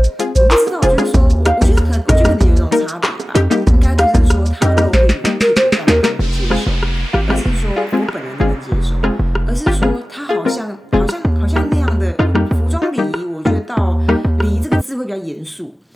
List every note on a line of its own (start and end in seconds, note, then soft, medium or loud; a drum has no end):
0.04 shaker medium
0.19 0.32 G#3 medium
0.19 0.32 C4 medium
0.19 0.32 F4 medium
0.19 0.33 G#4 medium
0.19 closed hi-hat medium
0.19 shaker soft
0.35 0.47 C5 medium
0.35 kick medium
0.35 shaker medium
0.51 0.63 A#4 medium
0.51 clap medium
0.51 shaker medium
0.67 high bongo medium
0.67 shaker soft
0.82 0.95 F1 medium
0.82 0.89 F4 medium
0.82 0.89 G#4 medium
0.82 0.94 C5 medium
0.82 closed hi-hat medium
0.82 low bongo medium
0.82 shaker medium
0.98 1.11 G#3 medium
0.98 1.11 C4 medium
0.98 1.11 F4 medium
0.98 1.11 G#4 medium
0.98 cross-stick medium
0.98 high bongo medium
0.98 shaker medium
1.14 1.52 D#2 loud
1.14 kick loud
1.14 high bongo medium
1.14 shaker medium
1.30 shaker soft
1.45 1.52 D#4 medium
1.45 1.53 G4 medium
1.45 1.58 F5 medium
1.45 cross-stick loud
1.45 closed hi-hat medium
1.45 shaker soft
1.61 2.00 D#2 loud
1.61 1.74 G3 medium
1.61 1.74 A#3 medium
1.61 1.74 D#4 medium
1.61 1.75 G4 medium
1.61 kick loud
1.61 shaker medium
1.77 cross-stick medium
1.77 shaker medium
1.93 shaker medium
2.08 2.35 F2 medium
2.08 2.15 D#4 medium
2.08 2.16 A#4 medium
2.08 2.32 D#5 medium
2.08 kick medium
2.08 cross-stick medium
2.08 closed hi-hat medium
2.08 high bongo medium
2.08 shaker medium
2.24 2.37 G3 medium
2.24 2.37 A#3 medium
2.24 2.38 D#4 medium
2.24 2.38 G4 medium
2.24 cross-stick loud
2.24 shaker medium
2.40 2.66 D#2 loud
2.40 kick loud
2.40 high bongo medium
2.40 shaker medium
2.56 shaker medium
2.71 2.84 G3 medium
2.71 2.85 A#3 medium
2.71 2.85 D#4 medium
2.71 2.85 A#4 loud
2.71 closed hi-hat medium
2.71 shaker soft
2.88 shaker medium
3.04 cross-stick medium
3.04 clap medium
3.04 shaker medium
3.20 high bongo medium
3.20 shaker soft
3.35 3.48 F2 loud
3.35 3.41 D#4 medium
3.35 3.42 G4 loud
3.35 closed hi-hat medium
3.35 low bongo medium
3.35 shaker medium
3.50 3.63 G3 medium
3.50 3.64 A#3 medium
3.50 3.64 D#4 medium
3.50 3.64 G4 medium
3.50 high bongo medium
3.50 shaker medium
3.67 4.05 D#2 loud
3.67 kick loud
3.67 high bongo medium
3.67 shaker medium
3.83 shaker soft
3.98 4.04 D#4 medium
3.98 4.05 G4 medium
3.98 4.10 F5 medium
3.98 cross-stick loud
3.98 closed hi-hat medium
3.98 shaker soft
4.14 4.53 D#2 loud
4.14 4.27 G3 medium
4.14 4.27 A#3 medium
4.14 4.27 D#4 medium
4.14 4.27 F4 medium
4.14 kick medium
4.14 shaker medium
4.30 cross-stick medium
4.30 shaker medium
4.46 shaker medium
4.61 4.87 F2 loud
4.61 4.68 D#4 medium
4.61 4.68 G4 medium
4.61 4.85 D#5 medium
4.61 cross-stick medium
4.61 closed hi-hat medium
4.61 high bongo medium
4.61 low bongo medium
4.61 shaker medium
4.77 4.90 G3 medium
4.77 4.90 A#3 medium
4.77 4.90 D#4 medium
4.77 4.90 G4 medium
4.77 cross-stick loud
4.77 shaker medium
4.93 5.05 C5 medium
4.93 kick loud
4.93 snare medium
4.93 high bongo medium
4.93 shaker medium
5.09 snare medium
5.09 shaker medium
5.24 5.37 G3 medium
5.24 5.37 A#3 medium
5.24 5.37 D#4 medium
5.24 5.38 G4 medium
5.24 snare medium
5.24 closed hi-hat medium
5.24 shaker soft
5.41 5.52 A#4 medium
5.41 snare medium
5.41 shaker medium
5.56 5.68 C5 medium
5.56 snare medium
5.56 shaker medium
5.72 snare medium
5.72 high bongo medium
5.72 shaker soft
5.87 6.01 D#2 medium
5.87 5.94 D#4 medium
5.87 5.94 F4 medium
5.87 6.00 A#4 medium
5.87 snare loud
5.87 closed hi-hat medium
5.87 low bongo medium
5.87 shaker medium
6.03 6.16 G3 medium
6.03 6.16 A#3 medium
6.03 6.16 D#4 medium
6.03 6.16 A#4 medium
6.03 snare medium
6.03 high bongo medium
6.03 shaker medium
6.19 6.58 F1 loud
6.19 downlifter medium
6.50 6.63 G#3 medium
6.50 6.63 C4 medium
6.50 6.64 F4 medium
6.50 6.64 G#4 loud
6.50 cross-stick medium
6.67 7.05 F1 medium
6.83 cross-stick medium
7.13 7.40 G#1 medium
7.13 7.20 F4 medium
7.13 7.21 G4 loud
7.13 cross-stick medium
7.29 7.42 G#3 medium
7.29 7.42 C4 medium
7.29 7.43 F4 medium
7.29 7.43 G4 medium
7.29 cross-stick loud
7.46 7.71 F1 loud
7.76 7.83 F4 medium
7.76 7.84 G#4 loud
7.92 8.05 G#3 medium
7.92 8.06 C4 medium
7.92 8.06 F4 medium
7.92 8.06 G#4 medium
8.09 cross-stick medium
8.40 8.53 G1 medium
8.40 8.53 G#3 medium
8.40 8.53 C4 medium
8.40 8.53 F4 medium
8.40 8.53 G#4 loud
8.72 9.10 F1 loud
9.03 9.16 G#3 medium
9.03 9.16 C4 medium
9.03 9.16 F4 medium
9.03 9.17 G#4 medium
9.03 cross-stick medium
9.19 9.58 F1 loud
9.35 cross-stick medium
9.66 9.92 G1 medium
9.66 9.73 F4 medium
9.66 9.73 G4 loud
9.66 cross-stick medium
9.82 9.95 G#3 medium
9.82 9.95 C4 medium
9.82 9.95 F4 medium
9.82 9.95 G#4 medium
9.82 cross-stick loud
10.29 10.36 F4 medium
10.29 10.37 G#4 loud
10.45 10.58 G#3 medium
10.45 10.58 C4 medium
10.45 10.58 F4 medium
10.45 10.59 A#4 medium
10.93 11.06 F1 medium
10.93 11.05 G#3 medium
10.93 11.06 C4 medium
10.93 11.06 F4 medium
10.93 11.06 G#4 loud
11.09 cross-stick medium
11.25 11.63 D#2 loud
11.55 11.69 G3 medium
11.55 11.69 A#3 medium
11.55 11.69 D#4 medium
11.55 11.69 G4 loud
11.55 cross-stick medium
11.72 12.10 D#2 medium
11.88 cross-stick medium
12.19 12.45 F2 medium
12.19 12.25 D#4 medium
12.19 12.26 F4 loud
12.19 cross-stick medium
12.35 12.48 G3 medium
12.35 12.48 A#3 medium
12.35 12.48 D#4 medium
12.35 12.48 G4 medium
12.35 cross-stick loud
12.51 12.77 D#2 loud
12.82 12.88 D#4 medium
12.82 12.89 F4 loud
12.98 13.11 G3 medium
12.98 13.11 A#3 medium
12.98 13.11 D#4 medium
12.98 13.11 G4 medium
13.14 cross-stick medium
13.45 13.59 F2 medium
13.45 13.58 G3 medium
13.45 13.58 A#3 medium
13.45 13.59 D#4 medium
13.45 13.59 F4 loud
13.77 14.16 D#2 loud
14.08 14.21 G3 medium
14.08 14.21 A#3 medium
14.08 14.22 D#4 medium
14.08 14.22 G4 medium
14.08 cross-stick loud
14.25 14.63 D#2 medium
14.40 cross-stick medium
14.71 14.82 F2 medium
14.71 14.78 D#4 medium
14.71 14.79 G4 loud